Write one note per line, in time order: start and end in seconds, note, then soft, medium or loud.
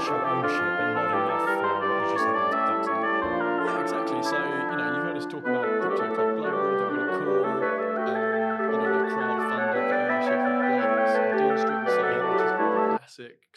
0.05 0.38 F2 medium
0.05 0.25 D3 soft
0.05 0.25 D4 soft
0.05 0.26 A4 medium
0.05 0.26 F5 soft
0.24 0.44 F3 soft
0.24 0.43 F4 soft
0.24 0.42 G4 medium
0.24 0.43 A5 soft
0.41 0.73 F2 medium
0.41 0.61 D3 soft
0.41 0.60 D4 soft
0.41 0.95 F4 medium
0.41 0.61 F5 soft
0.59 0.77 F3 soft
0.59 0.76 F4 soft
0.59 0.77 A5 soft
0.77 1.09 F2 medium
0.77 0.97 D3 soft
0.77 0.97 D4 soft
0.77 0.98 F5 soft
0.95 1.11 F3 soft
0.95 1.12 F4 soft
0.95 1.15 A4 medium
0.95 1.12 A5 soft
1.12 1.43 G2 medium
1.12 1.32 G3 soft
1.12 1.31 E4 soft
1.12 1.31 G4 medium
1.12 1.31 G5 soft
1.29 1.50 E3 soft
1.29 1.49 G4 soft
1.29 1.46 A4 medium
1.29 1.50 A#5 soft
1.47 1.78 G2 medium
1.47 1.66 G3 soft
1.47 1.65 E4 soft
1.47 1.55 A#4 medium
1.47 1.67 G5 soft
1.63 1.82 E3 soft
1.63 1.81 G4 soft
1.63 1.72 C5 medium
1.63 1.82 A#5 soft
1.81 2.13 G2 medium
1.81 2.01 G3 soft
1.81 2.00 E4 soft
1.81 2.18 D5 medium
1.81 2.01 G5 soft
1.99 2.17 E3 soft
1.99 2.15 G4 soft
1.99 2.17 A#5 soft
2.16 2.49 A2 soft
2.16 2.37 A3 soft
2.16 2.37 C#4 soft
2.16 2.34 C#5 medium
2.16 2.37 G5 soft
2.34 2.54 G3 soft
2.34 2.54 E4 soft
2.34 2.54 D5 medium
2.34 2.55 A5 soft
2.52 2.84 A2 soft
2.52 2.73 A3 soft
2.52 2.72 C#4 soft
2.52 2.86 E5 medium
2.52 2.72 G5 soft
2.70 2.88 G3 soft
2.70 2.87 E4 soft
2.70 2.88 A5 soft
2.86 3.19 A2 soft
2.86 3.07 A3 soft
2.86 3.07 C#4 soft
2.86 3.05 C#5 medium
2.86 3.08 G5 soft
3.03 3.23 G3 soft
3.03 3.22 E4 soft
3.03 3.21 D5 medium
3.03 3.23 A5 soft
3.22 3.61 A#2 soft
3.22 3.57 F3 soft
3.22 3.57 D4 soft
3.22 3.42 C5 medium
3.22 3.61 F5 soft
3.40 3.61 A#4 soft
3.59 3.95 A2 soft
3.59 3.98 F3 soft
3.59 3.97 D4 soft
3.59 3.70 F4 medium
3.59 3.96 A5 soft
3.68 3.78 G4 soft
3.77 3.96 A4 soft
3.94 4.35 A2 soft
3.94 4.33 E3 soft
3.94 4.32 C#4 soft
3.94 4.23 G4 soft
3.94 4.33 A5 soft
4.25 4.31 E4 soft
4.32 5.27 D3 soft
4.32 4.70 F3 soft
4.32 4.70 D4 soft
4.32 4.71 E4 soft
4.32 4.71 A5 soft
4.70 5.26 F3 soft
4.70 5.08 D4 soft
4.70 5.26 D4 soft
4.70 5.19 A5 soft
5.44 5.65 B2 medium
5.44 5.54 B3 medium
5.44 5.65 B4 medium
5.44 5.64 B4 medium
5.44 5.66 B4 medium
5.63 5.81 A2 soft
5.63 5.83 A3 soft
5.63 5.79 A4 soft
5.63 5.80 A4 medium
5.63 5.82 A4 medium
5.80 5.90 F#2 medium
5.80 5.90 F#3 medium
5.80 5.88 F#4 medium
5.80 5.89 F#4 soft
5.80 5.90 F#4 soft
5.89 5.95 G2 soft
5.89 5.99 G3 soft
5.89 5.98 G4 soft
5.89 5.94 G4 medium
5.89 6.00 G4 soft
5.98 6.07 A2 soft
5.98 6.16 A3 medium
5.98 6.17 A4 soft
5.98 6.07 A4 medium
5.98 6.17 A4 medium
6.16 6.30 A2 medium
6.16 6.43 A3 soft
6.16 6.47 A4 soft
6.16 6.30 A4 medium
6.16 6.44 A4 medium
6.44 6.55 F#2 soft
6.44 6.53 F#3 soft
6.44 6.51 F#4 soft
6.44 6.49 F#4 soft
6.44 6.54 F#4 soft
6.52 6.91 G2 soft
6.52 6.89 G3 soft
6.52 6.91 G4 medium
6.52 6.89 G4 medium
6.89 7.07 D2 medium
6.89 6.99 D3 soft
6.89 7.09 D4 medium
6.89 7.07 D4 medium
6.89 7.08 D4 soft
7.07 7.16 F#2 medium
7.07 7.16 F#3 soft
7.07 7.26 F#4 medium
7.07 7.16 F#4 soft
7.07 7.26 F#4 soft
7.25 7.44 G2 medium
7.25 7.34 G3 soft
7.25 7.45 G4 soft
7.25 7.45 G4 medium
7.25 7.32 G4 medium
7.43 7.60 A2 medium
7.43 7.53 A3 medium
7.43 7.61 A4 medium
7.43 7.60 A4 medium
7.43 7.62 A4 medium
7.61 7.91 G2 soft
7.61 9.70 A3 soft
7.61 7.70 B4 medium
7.61 7.80 C#5 soft
7.61 8.70 E5 soft
7.79 7.88 A4 soft
7.79 7.98 E5 soft
7.97 8.07 F#4 medium
7.97 8.17 G5 soft
8.06 8.13 G4 medium
8.14 8.32 A4 medium
8.14 8.34 A5 soft
8.32 8.61 A4 medium
8.32 8.52 G5 soft
8.51 8.68 E5 soft
8.59 8.69 G4 medium
8.67 8.97 F#2 medium
8.67 8.84 A4 medium
8.67 8.87 D5 soft
8.67 9.74 A5 soft
8.84 9.05 G4 medium
8.84 9.05 F#5 medium
9.04 9.40 F#4 medium
9.04 9.22 A5 medium
9.21 9.41 F#5 soft
9.38 9.56 A4 medium
9.38 9.59 D5 medium
9.57 9.75 C#5 medium
9.57 9.75 F#5 medium
9.73 10.04 G2 medium
9.73 10.82 B3 medium
9.73 9.93 B4 medium
9.73 9.93 E5 medium
9.73 11.89 G5 medium
9.92 10.10 D5 medium
9.92 10.11 G5 medium
10.09 10.26 E5 medium
10.09 10.30 B5 medium
10.26 10.35 C#5 medium
10.26 10.47 G5 soft
10.44 10.61 D5 medium
10.44 10.64 E5 medium
10.61 10.80 B4 medium
10.61 10.79 G5 medium
10.79 11.10 A2 medium
10.79 11.87 A3 medium
10.79 11.16 C#5 medium
10.79 10.99 E5 medium
10.98 11.17 G5 medium
11.14 11.33 B4 medium
11.14 11.34 A5 medium
11.33 11.49 G4 medium
11.33 11.52 G5 medium
11.49 11.68 A4 medium
11.49 11.70 E5 medium
11.69 11.85 G5 medium
11.85 12.16 B2 medium
11.85 12.60 F#3 medium
11.85 12.02 B4 medium
11.85 12.06 D5 medium
11.85 12.21 F#5 medium
12.03 12.11 A4 medium
12.03 12.20 F#5 medium
12.20 12.52 A2 medium
12.20 12.30 F#4 medium
12.20 12.40 D5 medium
12.20 12.98 A5 medium
12.31 12.39 G4 medium
12.39 12.48 A4 medium
12.39 12.57 F#5 medium
12.58 12.90 G2 medium
12.58 12.98 A3 medium
12.58 12.78 E4 medium
12.58 12.79 C#5 medium
12.76 12.95 G4 medium
12.76 12.94 E5 soft